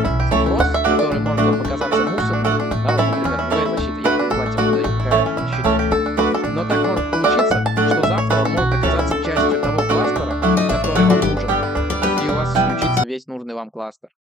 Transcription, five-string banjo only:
Already playing: C#4
0.05 E4
0.20 G4
0.31 E4
0.46 A3
0.60 F#5
0.74 E5
0.85 D4
0.99 D5
1.12 D4
1.26 D4
1.38 D4
1.53 D4
1.65 A3
1.81 B4
1.93 A4
2.07 A3
2.18 F#4
2.33 D4
2.45 A4
2.60 D4
2.71 A3
2.89 F#4
2.99 E4
3.13 A3
3.25 C#4
3.39 E4
3.52 E4
3.65 E4
3.77 A3
4.06 B4
4.19 D4
4.31 A4
4.46 A3
4.58 F#4
4.73 A3
4.84 A3
5.00 E4
5.11 A3
5.26 C#4
5.37 E4
5.53 G4
5.64 C#4
5.79 G4
5.92 A4
6.06 D4
6.19 B4
6.34 A4
6.44 D4
6.58 A3
6.70 D4
6.84 D4
6.96 D4
7.13 B4
7.24 D5
7.39 E5
7.51 F#5
7.66 A5
7.77 D4
7.91 F#5
8.03 E5
8.18 C#5
8.30 B4
8.45 A4
8.57 F#4
8.72 G4
8.83 C#4
8.99 E4
9.11 A4
9.25 D4
9.36 A3
9.51 D4
9.63 D4
9.78 A4
9.91 F#4
10.04 D4
10.16 A3
10.31 D4
10.42 D4
10.57 A3
10.69 D4
10.84 D4
10.95 A3
11.11 D4
11.22 B3
11.37 D4
11.48 G3
11.63 B3
11.75 D4
11.90 G3
12.02 B3
12.17 D4
12.29 G3
12.55 G3
12.70 G4
12.82 E4
12.97 G3

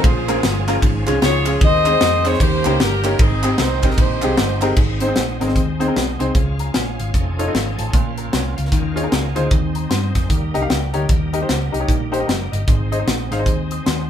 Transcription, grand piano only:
0.04 A#2
0.28 A#3 C#4 F4 G#4 A#4
0.68 A#3 C#4 F4 G#4 A#4
0.82 G#2
1.07 G#3 C#4 F4 G#4 C#5
1.47 G#3 C#4 F4 G#4 C#5
1.62 D#3
1.86 G#3 C4 D#4 G#4 C5
2.26 G#3 C4 D#4 G#4 C5
2.65 A#3 C#4 D#4 G4 A#4
3.04 A#3 C#4 D#4 G4 C#5
3.20 G#2
3.43 G#3 C4 D#4 G4 G#4
3.84 G#3 C4 D#4 G4 G#4
4.23 G#3 C4 D#4 G4 G#4
4.62 G#3 C4 D#4 G4 A#4
4.77 G#2
5.01 C4 D#4 G#4 C5
5.07 C4 D#4 G#4 C5
5.40 C4 D#4 G#4 A#4
5.47 C4 D#4 G#4 C5
5.80 C4 D#4 G#4 C5
5.87 C4 D#4 G#4 A#4
6.19 C4 D#4 G#4 C5
6.35 C#3
6.60 A#5
6.75 G#5
7.00 F5
7.39 D#4 F4 A4 C#5
7.47 D#4 F4 A4 D#5
7.79 A5
7.94 A#2
8.18 A#4
8.32 C#5
8.57 F5
8.72 D#3
8.96 D#4 F4 G#4 C#5
9.03 D#4 F4 G#4 A#4
9.35 D#4 F4 G#4 C5
9.51 D#3
9.76 A#5
9.89 C6
10.15 D#6
10.29 D#3
10.54 D#4 G4 A#4 D#5
10.61 D#4 G4 A#4 F5
10.69 G5
10.93 D#4 G4 A#4 C#5 A#5
11.33 D#4 G4 A#4 D#5
11.41 D#4 G4 A#4 C5
11.72 D#4 G4 A#4 D#5
11.80 D#4 G4 A#4 C#5
11.87 D#3
12.12 D#4 G4 A#4 C5
12.19 D#4 G4 A#4 D#5
12.27 A#5
12.52 D#5
12.67 G#2
12.92 D#4 G#4 C5 D#5
12.99 D#4 G#4 C5 D#5
13.31 D#4 G#4 C5 F5
13.39 D#4 G#4 C5 D#5
13.72 D#6
13.86 C6

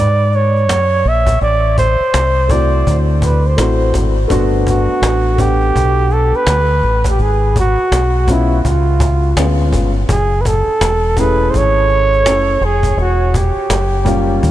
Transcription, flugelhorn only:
Already playing: D5
0.35 C#5
1.08 E5
1.42 D5
1.78 C5
2.51 D5
3.24 B4
3.47 C5
4.68 F#4
5.41 G4
6.13 A4
6.36 B4
7.09 G4
7.22 G#4
7.59 F#4
8.32 E4
8.61 E4
8.67 F4
10.11 G#4
10.41 B4
10.47 A4
11.19 B4
11.51 C5
11.57 C#5
12.65 G#4
13.01 F#4
13.37 G4

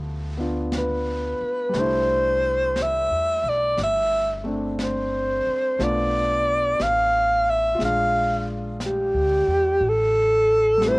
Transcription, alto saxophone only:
0.78 B4
1.79 C5
2.82 E5
3.49 D5
3.83 E5
4.84 C5
5.83 D5
6.82 F5
7.50 E5
7.85 F5
8.86 G4
9.89 A4
10.88 C5

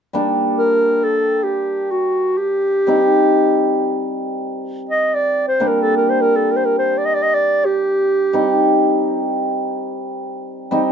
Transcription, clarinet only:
0.58 A#4
1.04 A4
1.43 G4
1.91 F#4
2.37 G4
4.89 D#5
5.15 D5
5.48 C5
5.68 A#4
5.83 A4
5.97 A#4
6.09 C5
6.21 A#4
6.36 A4
6.52 A#4
6.56 C5
6.65 A#4
6.79 C5
6.98 D5
7.05 D#5
7.14 D5
7.23 D#5
7.34 D5
7.65 G4

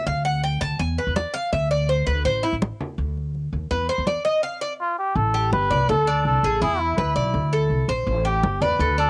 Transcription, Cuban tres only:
0.07 F5
0.25 F#5
0.43 G5
0.61 A5
0.80 G#5
0.98 B4
1.16 D5
1.34 F5
1.53 E5
1.71 D5
1.89 C5
2.07 B4
2.25 C5
2.43 E4
3.71 B4
3.89 C5
4.07 D5
4.25 D#5
4.43 F5
4.61 D5
5.34 G4
5.71 D5
5.89 A4
6.07 D4
6.44 G#4
6.62 E4
6.98 B4
7.16 D5
7.53 A4
7.89 C5
8.25 G4
8.62 D5
8.80 A4
8.98 D4

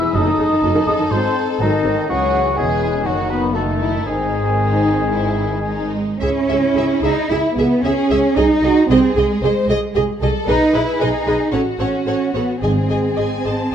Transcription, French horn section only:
Already playing: E4
0.14 D#4
0.88 D#4
1.12 C4
1.62 D#3
2.08 F#3
2.55 G#3
3.04 F#3
3.29 B3
3.53 A3
4.05 G#3

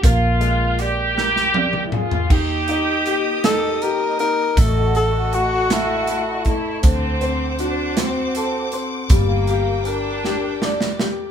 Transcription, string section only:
2.30 A#3 D#5 D#6
4.58 A4 C#6
6.84 C5 F#5 D6
9.10 A#4 G5

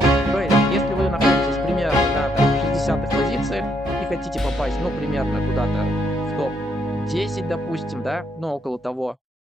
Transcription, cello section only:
0.01 C#2
0.25 C#2
0.49 C#2
0.73 C#2
0.97 C#2
1.20 C#2
1.68 C#2
1.91 C#2
2.15 C#2
2.38 C#2
2.63 C#2
2.86 C#2
3.11 C#2
3.35 C#2
3.61 C#2
3.86 C#2
4.12 C#2
4.36 G#2

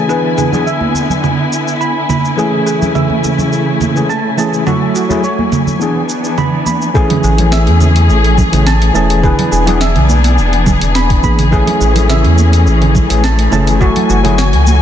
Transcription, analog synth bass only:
7.24 A1
7.67 E2
8.09 A1
8.53 A1
8.95 E1
9.52 E1
9.96 B1
10.38 E1
10.82 E1
11.24 A1
11.81 A1
12.25 E2
12.67 A1
13.11 A1
13.52 F#1
14.10 F#1
14.53 C#2

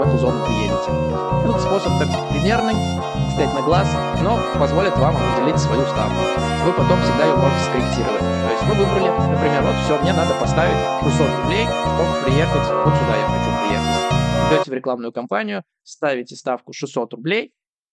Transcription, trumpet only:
3.75 A#3
4.16 A#3
4.24 A#3
4.33 C4
4.59 A#3
5.00 A#3
5.06 A#3
5.15 C4
5.40 A3
5.58 A#3
6.00 A#3
6.08 C#4
6.17 C4
6.41 A#3
6.81 A#3
7.39 C4
7.81 C4
7.95 C#4
8.10 C4
8.22 A3
8.64 C4
9.03 A3
9.21 A3
9.27 A3
9.36 A#3
9.64 C4
10.04 C4
10.40 C#4
10.48 C4
11.05 A#3
11.47 A#3
11.87 A#3
12.30 A#3
12.68 A3
12.86 A#3
13.29 A#3
13.72 A#3
14.12 A#3

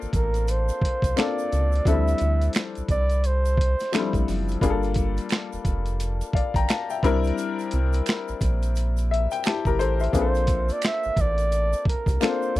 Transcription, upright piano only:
Already playing: A#3 C4 D4 F4 A4
1.16 A#3 C4 D4 F4 A4
1.86 F3 C4 D4 E4 A4
1.93 G3
3.92 F3 C4 D4 E4 A4
3.98 G3
4.61 G3 A#3 D4 F4 G#4
4.70 A4
6.35 D5 F5
6.56 G5 A#5
6.69 F5 A5
6.90 E5 G5
7.03 G3 C4 D4 E4 A#4
9.11 E5
9.32 G5
9.46 E4 G4 A5
9.67 G4 A#4 A#5
9.79 A4 C5
10.01 C5 E5
10.13 A#3 C4 D4 F4 G#4
10.21 A4
12.21 A#3 C4 D4 F4 A4

